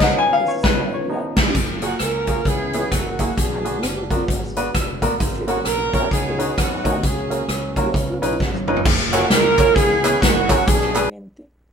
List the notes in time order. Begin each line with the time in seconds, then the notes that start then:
Already playing: D#3 B3 C#4 D#4 F4 B4 C#5
0.00 C#2 F3 B3 D#4 F#5, kick, snare, crash
0.18 G#5
0.33 F5
0.48 C#5
0.63 C#2 B4, kick, snare
0.94 C#5
1.09 F3 B3 D#4
1.36 C#2, kick, snare, crash
1.54 F#1 F#3 A#3 F4 G#4 A#4, kick, closed hi-hat
1.68 cross-stick
1.82 A#3 F4 F#4 G#4, closed hi-hat
1.99 C#2 C#4 F4 A#4, cross-stick, closed hi-hat
2.27 A#3 F4 F#4 G#4, kick, closed hi-hat
2.45 C#2 C#3 E3 B3 C#4 E4 G#4 B4, kick, closed hi-hat
2.73 B3 C#4 E4 G#4, closed hi-hat
2.91 F#1 G#3 A#3 C#4 F#4 A#4, kick, cross-stick, closed hi-hat
3.19 A#3 E4 F#4 G#4, kick, cross-stick, closed hi-hat
3.37 B1 B2 D3 G#3 B3 D4 G#4, kick, closed hi-hat
3.51 cross-stick
3.65 B3 D4 F#4 G#4, closed hi-hat
3.83 F#1, cross-stick, closed hi-hat
4.10 B3 D4 F#4 A#4, kick, closed hi-hat
4.28 G#1, kick, closed hi-hat
4.56 B3 D4 F#4 B4, closed hi-hat
4.74 F1, kick, cross-stick, closed hi-hat
5.02 A1 B3 D4 F#4 A#4, kick, cross-stick, closed hi-hat
5.19 G#1 G#2 C#3 A#3 C#4 F#4 A#4, kick, closed hi-hat
5.34 cross-stick
5.47 B3 C#4 F#4 A#4, closed hi-hat
5.65 B1 A#4, cross-stick, closed hi-hat
5.93 A#1 B3 C#4 F#4 A#4 C#5, kick, closed hi-hat
6.10 C#2 C#3 D#3 B3 C#4 D#4 G#4 C#5, kick, closed hi-hat
6.38 C#4 D#4 F#4 B4, closed hi-hat
6.58 F2 B3 D#4 F#4, kick, cross-stick, closed hi-hat
6.84 D2 C#4 D#4 F#4 A#4, kick, cross-stick, closed hi-hat
7.02 C#2 A#2 C#3 F#3 C#4 G#4 A#4, kick, closed hi-hat
7.17 cross-stick
7.30 A#3 C#4 F#4 A#4, closed hi-hat
7.48 C#2, cross-stick, closed hi-hat
7.76 A#3 C#4 F#4 A#4, kick, closed hi-hat
7.94 C#2 C#3 D#3 B3 D#4 F4 B4, kick, closed hi-hat
8.22 B1 C#4 D#4 F4 B4, closed hi-hat
8.40 G#1, kick, snare
8.54 high tom
8.67 G1 C#4 D#4 F4 B4, mid tom
8.76 floor tom
8.85 F#1 F#3 A#3 F4 G#4, kick, crash
8.99 snare
9.13 C#4 F4 F#4 G#4 A#4, clap, closed hi-hat
9.30 C#2 C#4 F4 A#4, snare, closed hi-hat
9.58 C#4 F4 F#4 G#4 C#5, kick, clap, closed hi-hat
9.75 C#2 C#3 E3 B3 C#4 E4 G#4, kick, closed hi-hat
10.04 B3 C#4 E4 G#4 B4, clap, closed hi-hat
10.21 F#1 G#3 A#3 C#4 F#4, kick, snare, closed hi-hat
10.49 C#4 E4 F#4 G#4 A#4, kick, clap, closed hi-hat
10.66 B1 B2 B3 D4 G#4, kick, closed hi-hat
10.81 snare
10.95 B3 D4 F#4 G#4 B4, clap, closed hi-hat